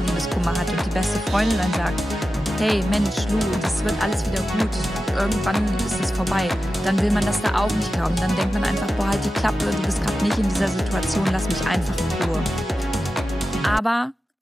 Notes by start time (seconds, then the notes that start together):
Already playing: G#4 C#5 F#5 B5
0.08 G#1 C#3 C#4 D#4 D#5, mid tom, open hi-hat, ride
0.20 G#3 G#4, closed hi-hat
0.31 G#4 G#5, kick, closed hi-hat
0.44 G#1, closed hi-hat
0.55 G#1 G#3 G#4, open hi-hat, ride
0.67 G#3 G#4 G#5, closed hi-hat, mid tom
0.79 D#4 D#5, kick, clap, closed hi-hat
0.91 G#3 D#4 G#4 D#5, closed hi-hat
1.03 G#1, open hi-hat, ride
1.15 G#4 G#5, closed hi-hat
1.27 D#3 G#3 D#4 F#4 G#4, kick, closed hi-hat, crash
1.39 closed hi-hat
1.44 B4 E5
1.50 C#2 D#4 D#5, open hi-hat, ride
1.63 G#3 G#4, closed hi-hat
1.74 D#3 D#4 E4 E5, kick, clap, closed hi-hat, mid tom
1.86 G#3 G#4, closed hi-hat
1.98 C#2 D#4 D#5, open hi-hat, ride
2.07 D#3 G#3 D#4 G#4 G#5, closed hi-hat
2.22 E4 E5, kick, closed hi-hat
2.34 C#2, closed hi-hat, mid tom
2.46 C#2 D#3 G#3 D#4 G#4, open hi-hat, ride
2.58 closed hi-hat
2.70 C#3 C#4 D#4 D#5, kick, clap, closed hi-hat
2.82 G#3 G#4, closed hi-hat
2.94 C#2, mid tom, open hi-hat, ride
3.06 E4 E5, closed hi-hat
3.17 G#3 G#4, kick, closed hi-hat
3.29 D#3 D#4, open hi-hat
3.41 E1 E4 E5, open hi-hat, ride
3.53 G#3 G#4, clap, closed hi-hat, mid tom
3.65 D#3 D#4 G#4 G#5, kick, clap, closed hi-hat
3.77 G#3 G#4, closed hi-hat
3.89 E1 D#3 D#4 E4 E5, open hi-hat, ride
4.01 G#3 G#4, closed hi-hat
4.12 G#4 G#5, kick, closed hi-hat, mid tom
4.25 E1, closed hi-hat
4.36 E1 G#3 G#4, open hi-hat, ride
4.48 F#3 F#4, closed hi-hat
4.60 E4 E5, kick, clap, closed hi-hat
4.72 F#3 G#3 F#4 G#4, closed hi-hat, mid tom
4.84 E1, open hi-hat, ride
4.96 G#4 G#5, closed hi-hat
5.08 F#3 F#4 G#4, kick, closed hi-hat
5.20 closed hi-hat
5.32 F#1 A#3 A#4, mid tom, open hi-hat, ride
5.44 F#3 F#4, closed hi-hat
5.55 F#3 C#4 F#4 C#5, kick, clap, closed hi-hat
5.67 F#3 F#4, closed hi-hat
5.79 F#1 A#3 A#4, open hi-hat, ride
5.91 F#3 F#4 F#5, closed hi-hat, mid tom
6.03 C#4 C#5, kick, closed hi-hat
6.15 F#1, closed hi-hat
6.27 F#1 F#3 F#4, open hi-hat, ride
6.39 closed hi-hat
6.50 E3 A#3 E4 A#4, kick, clap, closed hi-hat, mid tom
6.63 F#3 F#4, closed hi-hat
6.74 F#1, open hi-hat, ride
6.86 C#4 C#5, closed hi-hat
6.98 G#3 G#4, kick, closed hi-hat
7.10 F#3 F#4, mid tom, open hi-hat
7.22 G#1 D#4 D#5, open hi-hat, ride
7.34 G#3 G#4, clap, closed hi-hat
7.46 F#3 F#4 G#4 G#5, kick, clap, closed hi-hat
7.58 G#3 G#4, closed hi-hat
7.69 G#1 F#3 D#4 F#4 D#5 B5, mid tom, open hi-hat, ride
7.82 G#3 G#4, closed hi-hat
7.93 G#4 G#5, kick, closed hi-hat
8.05 G#1, closed hi-hat
8.17 G#1 G#5 G#6, open hi-hat, ride
8.29 B3 B4, closed hi-hat, mid tom
8.41 B3 B4, kick, clap, closed hi-hat
8.53 C#4 G#4 C#5 G#5, closed hi-hat
8.65 G#1 G#4 G#5, open hi-hat, ride
8.77 D#4 D#5, closed hi-hat
8.89 D#3 G#3 D#4 F#4 G#4, kick, closed hi-hat
9.01 B4, closed hi-hat
9.10 C#2 D#4 D#5 G#5, open hi-hat, ride
9.24 G#3 G#4, closed hi-hat
9.35 D#3 D#4 E4 E5, kick, clap, closed hi-hat, mid tom
9.48 G#3 G#4, closed hi-hat
9.60 C#2 D#4 D#5, open hi-hat, ride
9.72 D#3 G#3 D#4 G#4, closed hi-hat
9.84 E4 E5, kick, closed hi-hat
9.96 C#2, closed hi-hat, mid tom
10.08 C#2 D#3 D#4 G#4 G#5, open hi-hat, ride
10.20 closed hi-hat
10.31 C#3 C#4 D#4 D#5, kick, clap, closed hi-hat
10.43 G#3 G#4, closed hi-hat
10.55 C#2, mid tom, open hi-hat, ride
10.67 E4 E5, closed hi-hat
10.79 G#3 G#4, kick, closed hi-hat
10.91 D#3 D#4, open hi-hat
11.03 E1 E4 E5, open hi-hat, ride
11.15 G#3 G#4, clap, closed hi-hat, mid tom
11.27 D#3 D#4 G#4 G#5, kick, clap, closed hi-hat
11.39 G#3 G#4, closed hi-hat
11.50 E1 D#3 D#4 E4 E5, open hi-hat, ride
11.63 G#3 G#4, closed hi-hat
11.74 G#4 G#5, kick, closed hi-hat, mid tom
11.86 E1, closed hi-hat
11.98 E1 B4 B5, open hi-hat, ride
12.10 F#3 F#4, closed hi-hat
12.22 E4 E5, kick, clap, closed hi-hat
12.34 F#3 G#3 F#4 G#4, closed hi-hat, mid tom
12.46 E1, open hi-hat, ride
12.58 G#4 G#5, closed hi-hat
12.70 C#3 F#3 C#4 F#4 G#4, kick, closed hi-hat
12.82 closed hi-hat
12.93 F#1 A#3 A#4, mid tom, open hi-hat, ride
13.01 A#5
13.05 F#3 F#4, closed hi-hat
13.14 C#3 C#4 C#5, kick, clap, closed hi-hat
13.29 F#3 F#4, closed hi-hat
13.41 F#1 A#3 A#4, open hi-hat, ride
13.53 C#3 F#3 C#4 F#4 F#5, closed hi-hat, mid tom
13.65 C#4 C#5, kick, closed hi-hat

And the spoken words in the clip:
Liebeskummer hat und die beste Freundin dann sagt, hey Mensch, Lu, das wird alles wieder gut, irgendwann ist das vorbei, dann will man das da auch nicht glauben. Dann denkt man einfach, boah, halt die Klappe, du bist gerade nicht in dieser Situation, lass mich einfach in Ruhe. Aber